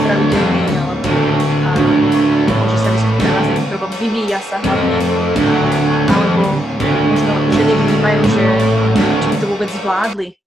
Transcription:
0.00 0.28 D1 loud
0.00 0.31 D2 loud
0.32 0.66 F1 loud
0.32 0.67 F2 loud
0.32 kick loud
0.32 snare loud
0.32 ride medium
0.66 1.00 D1 medium
0.66 0.97 D2 medium
0.66 ride medium
1.04 1.72 D1 loud
1.04 1.75 D2 loud
1.04 kick loud
1.04 ride medium
1.40 ride medium
1.76 2.44 D1 loud
1.76 2.47 D2 loud
1.76 kick loud
1.76 ride loud
2.12 ride medium
2.48 3.16 A1 loud
2.48 3.19 A2 loud
2.48 kick loud
2.48 ride loud
2.84 ride medium
3.20 3.53 D1 loud
3.20 3.55 D2 loud
3.20 kick loud
3.20 snare loud
3.20 ride loud
3.56 ride medium
3.92 ride loud
4.28 ride medium
4.63 5.32 F1 loud
4.63 5.35 F2 loud
4.63 kick loud
4.63 ride loud
5.00 ride medium
5.36 6.04 D1 loud
5.36 6.07 D2 loud
5.36 kick loud
5.36 ride loud
5.72 ride medium
6.07 6.41 F1 loud
6.07 6.42 F2 loud
6.07 kick loud
6.07 snare loud
6.07 ride loud
6.43 6.77 D1 medium
6.43 6.72 D2 medium
6.43 ride medium
6.79 7.48 D1 loud
6.79 7.50 D2 loud
6.79 kick loud
6.79 ride medium
7.16 ride medium
7.51 8.20 D1 loud
7.51 8.22 D2 loud
7.51 kick loud
7.51 crash loud
7.88 ride medium
8.23 8.91 A1 loud
8.23 8.94 A2 loud
8.23 kick loud
8.23 ride loud
8.60 ride medium
8.95 9.28 D1 loud
8.95 9.30 D2 loud
8.95 kick loud
8.95 snare loud
8.95 ride loud
9.32 ride medium
9.68 ride loud
10.04 ride medium

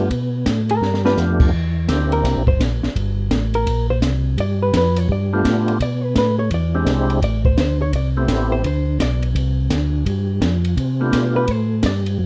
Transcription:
0.10 0.45 B2 medium
0.10 kick soft
0.10 ride medium
0.46 0.81 A2 medium
0.46 kick soft
0.46 snare medium
0.46 hi-hat pedal medium
0.46 ride medium
0.69 1.03 A#4 medium
0.69 ride medium
0.81 1.16 G2 medium
0.81 snare soft
0.94 snare medium
1.05 1.51 A3 medium
1.05 1.51 B3 medium
1.05 1.51 D4 medium
1.05 1.51 F4 medium
1.05 1.51 G4 medium
1.05 1.18 B4 medium
1.05 snare medium
1.17 1.52 F2 medium
1.17 snare medium
1.17 hi-hat pedal medium
1.40 kick medium
1.40 crash medium
1.53 1.88 E2 medium
1.53 kick soft
1.88 2.23 D2 medium
1.88 2.43 A#3 medium
1.88 2.43 C4 medium
1.88 2.43 D4 medium
1.88 2.43 E4 soft
1.88 2.43 G4 medium
1.88 kick soft
1.88 snare medium
1.88 hi-hat pedal medium
1.88 ride medium
2.12 2.46 A#4 medium
2.12 ride soft
2.24 2.36 C2 medium
2.24 kick soft
2.24 snare soft
2.24 ride medium
2.36 2.48 A#1 medium
2.47 2.59 G1 medium
2.47 2.60 C5 loud
2.47 kick medium
2.60 2.81 A#1 medium
2.60 kick soft
2.60 snare medium
2.60 hi-hat pedal medium
2.60 ride medium
2.82 2.89 A#1 soft
2.82 snare medium
2.96 3.30 G1 medium
2.96 kick soft
2.96 ride medium
3.31 3.66 A1 medium
3.31 kick soft
3.31 snare medium
3.31 hi-hat pedal medium
3.31 ride medium
3.54 3.88 A#4 medium
3.54 ride soft
3.66 4.01 A#1 medium
3.66 kick soft
3.66 ride medium
3.90 3.98 C5 loud
4.02 4.37 C2 medium
4.02 kick soft
4.02 snare medium
4.02 hi-hat pedal medium
4.02 ride medium
4.37 4.72 G2 medium
4.37 4.62 D5 medium
4.37 kick soft
4.37 ride medium
4.63 4.74 B4 medium
4.73 5.08 F2 loud
4.73 4.98 B4 medium
4.73 kick soft
4.73 snare medium
4.73 hi-hat pedal medium
4.73 ride medium
4.96 5.10 C#5 medium
4.96 ride medium
5.09 5.44 G2 medium
5.09 5.33 D5 medium
5.09 kick soft
5.33 5.78 A3 medium
5.33 5.78 B3 medium
5.33 5.79 D4 medium
5.33 5.79 F4 medium
5.33 5.79 G4 medium
5.45 5.79 A2 medium
5.45 kick soft
5.45 snare medium
5.45 hi-hat pedal medium
5.45 ride medium
5.68 ride soft
5.80 6.15 B2 medium
5.80 6.05 D5 medium
5.80 kick soft
5.80 ride medium
6.05 6.16 B4 medium
6.15 6.50 A2 medium
6.15 6.39 B4 medium
6.15 kick soft
6.15 snare medium
6.15 hi-hat pedal medium
6.15 ride medium
6.39 6.51 C#5 medium
6.51 6.86 E2 medium
6.51 6.75 D5 medium
6.51 kick soft
6.51 ride medium
6.74 7.20 G#3 medium
6.74 7.20 C4 medium
6.74 7.20 D4 medium
6.74 7.20 E4 medium
6.74 7.21 G4 medium
6.86 7.21 C2 medium
6.86 kick soft
6.86 snare medium
6.86 hi-hat pedal medium
6.86 ride medium
7.10 ride soft
7.22 7.57 A1 medium
7.22 7.45 D5 medium
7.22 kick soft
7.22 ride medium
7.45 7.58 C5 medium
7.45 kick medium
7.57 7.92 D2 medium
7.57 7.81 C5 loud
7.57 kick soft
7.57 snare medium
7.57 hi-hat pedal medium
7.57 ride medium
7.82 7.94 C#5 loud
7.93 8.28 C2 medium
7.93 8.09 D5 medium
7.93 kick soft
7.93 ride medium
8.17 8.62 A3 medium
8.17 8.62 B3 medium
8.17 8.62 C4 medium
8.17 8.62 E4 medium
8.17 8.62 G4 medium
8.28 8.63 A1 medium
8.28 kick soft
8.28 snare medium
8.28 hi-hat pedal medium
8.28 ride medium
8.52 8.64 C5 loud
8.64 8.99 D2 medium
8.64 8.99 C5 medium
8.64 kick soft
8.64 ride medium
8.99 9.34 B1 medium
8.99 9.23 D5 loud
8.99 kick soft
8.99 snare medium
8.99 hi-hat pedal medium
8.99 ride medium
9.22 ride soft
9.35 9.70 C2 medium
9.35 kick soft
9.35 ride medium
9.70 10.05 D2 medium
9.70 kick soft
9.70 snare medium
9.70 hi-hat pedal medium
9.70 ride medium
10.06 10.41 G2 medium
10.06 kick soft
10.06 ride medium
10.41 10.76 F2 medium
10.41 kick soft
10.41 snare medium
10.41 hi-hat pedal medium
10.41 ride medium
10.65 ride medium
10.77 11.12 C3 medium
10.77 kick soft
10.77 ride medium
11.00 11.46 A3 medium
11.00 11.46 B3 medium
11.00 11.46 D4 medium
11.00 11.46 F4 medium
11.00 11.46 G4 medium
11.12 11.47 B2 loud
11.12 kick soft
11.12 snare medium
11.12 hi-hat pedal medium
11.12 ride medium
11.36 11.51 B4 loud
11.48 11.83 A2 medium
11.48 11.85 C5 loud
11.48 kick soft
11.48 ride medium
11.83 12.18 G2 medium
11.83 11.99 D5 loud
11.83 kick soft
11.83 snare medium
11.83 hi-hat pedal medium
11.83 ride medium
12.06 ride medium
12.19 12.25 F#2 medium

